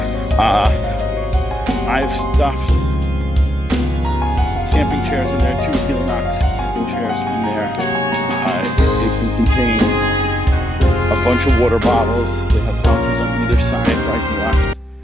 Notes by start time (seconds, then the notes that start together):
Already playing: G#1 F#3 G#3 A#3 C4 D#4 F#4 C5 D#5 F#5
0.14 C#5
0.31 G1 D#5, kick, closed hi-hat
0.49 C#5
0.65 G#1 D#5, kick, closed hi-hat
0.84 F5
0.99 D#5, closed hi-hat
1.17 C#5
1.33 F#5, kick, closed hi-hat
1.51 G#5
1.66 F#1 F#3 A#3 C4 F#5, snare, clap, closed hi-hat
1.86 F5
2.01 G#5, closed hi-hat
2.19 C6
2.34 C2, kick, closed hi-hat
2.68 C#2 C#3 D#3 F3 G#3 C4 F4 C5, kick, closed hi-hat
3.02 closed hi-hat
3.36 kick, closed hi-hat
3.69 C#2 D#3 F3 G#3 B3 C#4 F4 B4, snare, clap, closed hi-hat
4.05 A#5, closed hi-hat
4.22 G#5
4.37 F1 F#5, kick, closed hi-hat
4.56 F5
4.71 F#1 F3 G#3 A#3 C#4 F4 G#4 G#5, kick, closed hi-hat
4.78 A#4
4.91 F#5
5.05 F5, closed hi-hat
5.25 C#5
5.40 F5, kick, closed hi-hat
5.58 D#5
5.73 F1 C#5, snare, clap, closed hi-hat
5.92 C5
6.07 D#5, closed hi-hat
6.25 F5
6.40 G1 F#5, kick, closed hi-hat
6.59 G#5
6.75 C3 F#3 G#3 A#3 B3 C4 D#4 G#4
6.82 C3
6.93 F5
7.05 G#5
7.09 F#5
7.27 G#5
7.44 A#5
7.61 F5
7.77 C3 F#3 A#3 F#4 C#5 F#5, snare
7.95 G#5
8.12 A#5, snare
8.29 G#5, snare
8.46 D#4 G#4 C5, snare
8.63 snare
8.77 G#1 G#2 G#3 C4 D#4 G#4 A#4, kick, crash
8.87 C5
9.12 closed hi-hat
9.46 G#4, kick, closed hi-hat
9.79 F#1 G#3 C4 D#4 G#4 C5, snare, clap, closed hi-hat
10.14 closed hi-hat
10.47 E1 F#4, kick, closed hi-hat
10.79 F1 G3 G#3 C4 F4 G4 C5, kick, closed hi-hat
10.88 G#3 G#4
11.15 closed hi-hat
11.49 kick, closed hi-hat
11.82 F1 G#3 C4 F4 G#4 A#4, snare, clap, closed hi-hat
12.17 F5, closed hi-hat
12.50 A1 D#5, kick, closed hi-hat
12.84 A#1 A#2 A#3 C#4 F4 A#4 C#5, kick, closed hi-hat
13.18 closed hi-hat
13.52 C#5, kick, closed hi-hat
13.85 D#2 D#3 G3 A#3 C#4 D#4 G4 A#4 C5, snare, clap, closed hi-hat
14.20 closed hi-hat
14.53 G1 A#4, kick, closed hi-hat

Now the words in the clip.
Uh, I've stuffed camping chairs in there, two Helinox camping chairs in there. Uh, it, it, can contain a bunch of water bottles. They have pouches on either side, right and left,